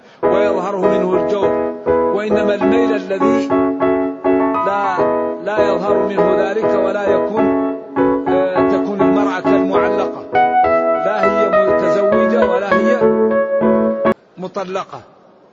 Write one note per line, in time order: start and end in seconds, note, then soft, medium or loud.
0.23 0.53 B3 medium
0.23 0.54 E4 medium
0.23 0.54 G#4 medium
0.23 0.54 D#5 medium
0.82 0.98 B3 medium
0.82 0.98 E4 medium
0.82 0.98 G#4 medium
0.82 0.98 D#5 medium
1.12 1.27 B3 medium
1.12 1.28 E4 medium
1.12 1.28 G#4 medium
1.12 1.28 D#5 medium
1.42 1.65 B3 medium
1.42 1.65 E4 medium
1.42 1.65 G#4 medium
1.42 1.66 D#5 medium
1.86 2.09 B3 medium
1.86 2.10 E4 medium
1.86 2.10 G#4 medium
1.86 2.10 B4 medium
2.30 2.46 B3 medium
2.30 2.46 E4 medium
2.30 2.46 G#4 medium
2.30 2.47 D#5 medium
2.61 2.91 C#4 medium
2.61 2.92 F#4 medium
2.61 2.92 A4 medium
2.61 2.92 E5 medium
3.20 3.36 C#4 medium
3.20 3.36 F#4 medium
3.20 3.36 A4 medium
3.20 3.36 C#5 medium
3.50 3.65 C#4 medium
3.50 3.66 F#4 medium
3.50 3.66 A4 medium
3.50 3.66 E5 medium
3.80 4.03 C#4 medium
3.80 4.03 F#4 medium
3.80 4.03 A4 medium
3.80 4.04 E5 medium
4.24 4.47 C#4 medium
4.24 4.47 F#4 medium
4.24 4.48 A4 medium
4.24 4.39 E5 medium
4.40 4.67 E5 medium
4.40 4.54 A5 medium
4.40 4.54 C#6 medium
4.54 4.67 B5 medium
4.54 4.83 D#6 medium
4.69 4.97 B5 medium
4.84 5.12 A5 medium
4.84 5.12 C#6 medium
4.97 5.29 B3 medium
4.97 5.29 E4 medium
4.97 5.29 G#4 medium
4.97 5.30 D#5 medium
5.57 5.73 B3 medium
5.57 5.73 E4 medium
5.57 5.74 G#4 medium
5.57 5.74 D#5 medium
5.87 6.03 B3 medium
5.87 6.03 E4 medium
5.87 6.03 G#4 medium
5.87 6.04 D#5 medium
6.17 6.40 B3 medium
6.17 6.40 E4 medium
6.17 6.41 G#4 medium
6.17 6.41 D#5 medium
6.62 6.85 B3 medium
6.62 6.85 E4 medium
6.62 6.86 G#4 medium
6.62 6.86 D#5 medium
7.06 7.22 B3 medium
7.06 7.22 E4 medium
7.06 7.22 G#4 medium
7.06 7.23 D#5 medium
7.37 7.67 C#4 medium
7.37 7.67 F#4 medium
7.37 7.68 A4 medium
7.37 7.68 E5 medium
7.96 8.11 C#4 medium
7.96 8.12 F#4 medium
7.96 8.12 A4 medium
7.96 8.12 B4 medium
8.26 8.41 C#4 medium
8.26 8.42 F#4 medium
8.26 8.42 A4 medium
8.26 8.42 F#5 medium
8.56 8.78 C#4 medium
8.56 8.79 F#4 medium
8.56 8.79 A4 medium
8.56 8.79 E5 medium
8.99 9.22 C#4 medium
8.99 9.23 F#4 medium
8.99 9.23 A4 medium
8.99 9.23 E5 medium
9.44 9.60 C#4 medium
9.44 9.60 F#4 medium
9.44 9.60 A4 medium
9.44 9.61 E5 medium
9.73 10.04 B3 medium
9.73 10.04 E4 medium
9.73 10.05 G#4 medium
9.73 10.05 D#5 medium
10.32 10.48 B3 medium
10.32 10.49 E4 medium
10.32 10.49 G#4 medium
10.32 10.49 D#5 medium
10.32 10.65 F#5 medium
10.63 10.94 B3 medium
10.63 10.94 E4 medium
10.63 10.94 G#4 medium
10.63 11.22 E5 medium
10.63 10.95 E5 medium
11.23 11.46 B3 medium
11.23 11.46 E4 medium
11.23 11.46 G#4 medium
11.23 11.46 B4 medium
11.23 11.54 E5 medium
11.53 12.14 D#5 medium
11.67 11.90 B3 medium
11.67 11.90 E4 medium
11.67 11.91 G#4 medium
11.67 11.91 D#5 medium
12.12 12.42 A3 medium
12.12 12.43 E4 medium
12.12 12.43 F#4 medium
12.12 12.43 C#5 medium
12.42 12.55 B4 medium
12.71 12.86 A3 medium
12.71 12.86 E4 medium
12.71 12.87 F#4 medium
12.71 13.02 C#5 medium
12.71 12.87 C#5 medium
13.01 13.31 A3 medium
13.01 13.32 E4 medium
13.01 13.32 F#4 medium
13.01 13.32 A4 medium
13.01 13.32 C#5 medium
13.31 14.12 C#5 medium
13.61 13.83 A3 medium
13.61 13.84 E4 medium
13.61 13.84 F#4 medium
13.61 13.84 B4 medium
14.05 14.12 A3 medium
14.05 14.12 E4 medium
14.05 14.12 F#4 medium
14.05 14.12 C#5 medium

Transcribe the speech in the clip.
ويظهر منه الجور وإنما الميل الذي لا لا يظهر منه ذلك ولا يكون آه، تكون المرأة كالمعلقة. لا هي متزوجة ولا هي مطلقة.